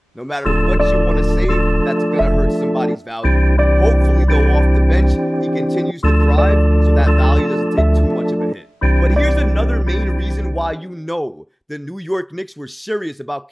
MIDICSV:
0, 0, Header, 1, 4, 480
1, 0, Start_track
1, 0, Key_signature, -1, "minor"
1, 0, Tempo, 697674
1, 308, Time_signature, 4, 2, 24, 8
1, 8909, End_track
2, 0, Start_track
2, 0, Title_t, "Upright piano"
2, 0, Program_c, 0, 0
2, 546, Note_on_c, 0, 74, 74
2, 1479, Note_off_c, 0, 74, 0
2, 1506, Note_on_c, 0, 76, 78
2, 1855, Note_off_c, 0, 76, 0
2, 2468, Note_on_c, 0, 74, 88
2, 3291, Note_off_c, 0, 74, 0
2, 4388, Note_on_c, 0, 74, 80
2, 5321, Note_off_c, 0, 74, 0
2, 5349, Note_on_c, 0, 76, 75
2, 5697, Note_off_c, 0, 76, 0
2, 6304, Note_on_c, 0, 74, 83
2, 7129, Note_off_c, 0, 74, 0
2, 8909, End_track
3, 0, Start_track
3, 0, Title_t, "Tonewheel organ"
3, 0, Program_c, 1, 16
3, 308, Note_on_c, 1, 53, 93
3, 312, Note_on_c, 1, 57, 90
3, 316, Note_on_c, 1, 62, 83
3, 319, Note_on_c, 1, 69, 104
3, 530, Note_off_c, 1, 53, 0
3, 532, Note_off_c, 1, 57, 0
3, 534, Note_off_c, 1, 62, 0
3, 536, Note_off_c, 1, 69, 0
3, 542, Note_on_c, 1, 53, 101
3, 546, Note_on_c, 1, 57, 89
3, 550, Note_on_c, 1, 62, 86
3, 554, Note_on_c, 1, 69, 103
3, 990, Note_off_c, 1, 53, 0
3, 992, Note_off_c, 1, 57, 0
3, 994, Note_off_c, 1, 62, 0
3, 996, Note_off_c, 1, 69, 0
3, 1021, Note_on_c, 1, 53, 85
3, 1025, Note_on_c, 1, 57, 83
3, 1029, Note_on_c, 1, 62, 87
3, 1033, Note_on_c, 1, 69, 105
3, 2021, Note_off_c, 1, 53, 0
3, 2023, Note_off_c, 1, 57, 0
3, 2025, Note_off_c, 1, 62, 0
3, 2027, Note_off_c, 1, 69, 0
3, 2224, Note_on_c, 1, 52, 94
3, 2228, Note_on_c, 1, 60, 84
3, 2231, Note_on_c, 1, 62, 87
3, 2236, Note_on_c, 1, 67, 100
3, 2448, Note_off_c, 1, 52, 0
3, 2450, Note_off_c, 1, 60, 0
3, 2452, Note_off_c, 1, 62, 0
3, 2454, Note_off_c, 1, 67, 0
3, 2462, Note_on_c, 1, 52, 97
3, 2466, Note_on_c, 1, 60, 95
3, 2470, Note_on_c, 1, 62, 90
3, 2474, Note_on_c, 1, 67, 109
3, 2910, Note_off_c, 1, 52, 0
3, 2912, Note_off_c, 1, 60, 0
3, 2914, Note_off_c, 1, 62, 0
3, 2916, Note_off_c, 1, 67, 0
3, 2944, Note_on_c, 1, 52, 96
3, 2948, Note_on_c, 1, 60, 86
3, 2952, Note_on_c, 1, 62, 90
3, 2956, Note_on_c, 1, 67, 104
3, 4059, Note_off_c, 1, 52, 0
3, 4060, Note_off_c, 1, 60, 0
3, 4062, Note_off_c, 1, 62, 0
3, 4065, Note_off_c, 1, 67, 0
3, 4148, Note_on_c, 1, 53, 91
3, 4152, Note_on_c, 1, 57, 90
3, 4156, Note_on_c, 1, 62, 83
3, 4159, Note_on_c, 1, 69, 104
3, 4370, Note_off_c, 1, 53, 0
3, 4372, Note_off_c, 1, 57, 0
3, 4374, Note_off_c, 1, 62, 0
3, 4376, Note_off_c, 1, 69, 0
3, 4382, Note_on_c, 1, 53, 101
3, 4385, Note_on_c, 1, 57, 90
3, 4389, Note_on_c, 1, 62, 86
3, 4393, Note_on_c, 1, 69, 106
3, 4830, Note_off_c, 1, 53, 0
3, 4831, Note_off_c, 1, 57, 0
3, 4833, Note_off_c, 1, 62, 0
3, 4835, Note_off_c, 1, 69, 0
3, 4859, Note_on_c, 1, 53, 91
3, 4863, Note_on_c, 1, 57, 80
3, 4867, Note_on_c, 1, 62, 85
3, 4871, Note_on_c, 1, 69, 103
3, 5860, Note_off_c, 1, 53, 0
3, 5862, Note_off_c, 1, 57, 0
3, 5864, Note_off_c, 1, 62, 0
3, 5866, Note_off_c, 1, 69, 0
3, 6064, Note_on_c, 1, 52, 95
3, 6068, Note_on_c, 1, 60, 87
3, 6071, Note_on_c, 1, 62, 89
3, 6075, Note_on_c, 1, 67, 101
3, 6288, Note_off_c, 1, 52, 0
3, 6290, Note_off_c, 1, 60, 0
3, 6292, Note_off_c, 1, 62, 0
3, 6294, Note_off_c, 1, 67, 0
3, 6302, Note_on_c, 1, 52, 94
3, 6306, Note_on_c, 1, 60, 96
3, 6310, Note_on_c, 1, 62, 92
3, 6314, Note_on_c, 1, 67, 104
3, 6750, Note_off_c, 1, 52, 0
3, 6752, Note_off_c, 1, 60, 0
3, 6754, Note_off_c, 1, 62, 0
3, 6756, Note_off_c, 1, 67, 0
3, 6784, Note_on_c, 1, 52, 95
3, 6788, Note_on_c, 1, 60, 84
3, 6791, Note_on_c, 1, 62, 86
3, 6795, Note_on_c, 1, 67, 103
3, 7898, Note_off_c, 1, 52, 0
3, 7900, Note_off_c, 1, 60, 0
3, 7902, Note_off_c, 1, 62, 0
3, 7904, Note_off_c, 1, 67, 0
3, 8909, End_track
4, 0, Start_track
4, 0, Title_t, "Sub bass"
4, 0, Program_c, 2, 38
4, 311, Note_on_c, 2, 26, 105
4, 1242, Note_off_c, 2, 26, 0
4, 1511, Note_on_c, 2, 29, 93
4, 1700, Note_off_c, 2, 29, 0
4, 2231, Note_on_c, 2, 36, 102
4, 3533, Note_off_c, 2, 36, 0
4, 4151, Note_on_c, 2, 38, 108
4, 5082, Note_off_c, 2, 38, 0
4, 5351, Note_on_c, 2, 38, 93
4, 5540, Note_off_c, 2, 38, 0
4, 6070, Note_on_c, 2, 36, 115
4, 7372, Note_off_c, 2, 36, 0
4, 8909, End_track
0, 0, End_of_file